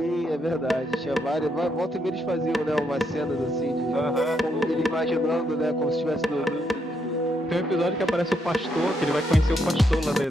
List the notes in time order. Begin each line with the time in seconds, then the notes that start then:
Already playing: E4 B4 F#5
0.10 closed hi-hat
0.24 snare
0.34 closed hi-hat
0.57 closed hi-hat
0.70 cross-stick
0.80 closed hi-hat
0.93 cross-stick
1.03 closed hi-hat
1.16 cross-stick
1.26 closed hi-hat
1.40 snare
1.49 closed hi-hat
1.63 snare
1.72 closed hi-hat
1.95 closed hi-hat
2.18 closed hi-hat
2.41 closed hi-hat
2.55 cross-stick, snare
2.64 closed hi-hat
2.78 cross-stick
2.87 closed hi-hat
3.01 cross-stick
3.10 snare, closed hi-hat
3.34 closed hi-hat
3.47 closed hi-hat
3.57 closed hi-hat
3.80 closed hi-hat
3.93 snare
4.03 closed hi-hat
4.16 B4
4.26 B4, closed hi-hat
4.39 cross-stick
4.49 closed hi-hat
4.62 cross-stick
4.72 closed hi-hat
4.85 cross-stick
4.95 closed hi-hat
5.09 snare
5.18 closed hi-hat
5.32 snare
5.41 closed hi-hat
5.64 closed hi-hat, riser
5.87 closed hi-hat
6.11 closed hi-hat
6.24 cross-stick, snare
6.34 closed hi-hat
6.47 cross-stick
6.57 closed hi-hat
6.70 cross-stick
6.93 closed hi-hat
7.03 closed hi-hat
7.26 closed hi-hat
7.49 closed hi-hat
7.63 snare
7.72 closed hi-hat
7.95 closed hi-hat
8.09 cross-stick
8.18 closed hi-hat
8.32 cross-stick
8.41 closed hi-hat
8.55 cross-stick
8.64 snare, closed hi-hat
8.71 snare, closed hi-hat
8.78 snare, closed hi-hat
8.83 snare, closed hi-hat
8.87 snare, closed hi-hat
9.01 snare
9.10 snare, closed hi-hat
9.33 E1, kick, closed hi-hat
9.56 E1, closed hi-hat, open hi-hat
9.70 closed hi-hat
9.80 kick, snare, closed hi-hat
9.93 cross-stick, snare
10.03 E1, closed hi-hat, open hi-hat
10.16 cross-stick, closed hi-hat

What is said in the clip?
Sim, é verdade. Tinha várias. Volta e meia eles faziam, né, umas cenas assim de. Uh -huh. como ele imaginando, né, como se estivesse no mundo dele. Tem um episódio que aparece o pastor, que ele vai conhecer o pastor lá da,